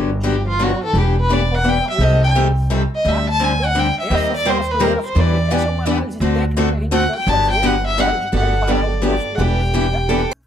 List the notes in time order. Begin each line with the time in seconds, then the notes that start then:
Already playing: G1
0.23 D3 F#3 B3 D4 G4
0.48 F4
0.59 D3 F#3 B3 D4 F#4 G4
0.83 A4
0.93 E1 E3 B3 D4 G4
1.20 B4
1.29 E3 B3 D4 G4 D5
1.55 F#5
1.64 E3 B3 D4 G4
1.69 G5
1.90 E5
1.98 C2 C3 D#3 G3 C4 G4 A4
2.03 D#5
2.24 G5
2.35 C3 D#3 G3 C4 G4 A4
2.70 C3 D#3 G3 C4 G4 A4
2.95 D#5
3.05 D2 D3 G3 C4 D4 G4
3.09 E5
3.29 A5
3.39 D3 G3 C4 D4 G4 G#5
3.65 F#5
3.75 D3 G3 C4 D4 G4
3.79 G5
4.00 E5
4.10 D#2 D#3 G3 A#3 C4 D#4 G4 A#4 C5 D#5
4.36 D5
4.45 D#3 G3 A#3 C4 D#4 G4 A#4 C5
4.71 B4
4.80 D#3 G3 A#3 C4 D#4 G4 A#4 C5
5.05 C5
5.15 E2 E3 G3 B3 D4 E4 G4 B4
5.19 D5
5.51 E3 G3 B3 D4 E4 G4 B4
5.86 E3 G3 B3 D4 E4 G4 B4
6.20 D2 D3 A3 C4 F#4 A4
6.57 D3 A3 C4 F#4 A4
6.91 D3 A3 C4 F#4 A4 F#5
7.15 G5
7.27 G1 D3 F#3 B3 D4 G4 A5
7.51 G5
7.62 D3 F#3 B3 D4 G4 F#5
7.86 E5
7.97 D3 F#3 B3 D4 G4 F#5
8.32 G1 D3 F#3 B3 D4 G4 A4 F#5
8.67 D3 F#3 B3 D4 G4 D5
9.02 D3 F#3 B3 D4 G4
9.06 D5
9.35 E1 E3 G3 B3 D4 F#5
9.39 E4 G4 B4 G5
9.74 E3 G3 B3 D4 E4 G4 B4
10.09 E3 G3 B3 D4 E4 G4 A4 B4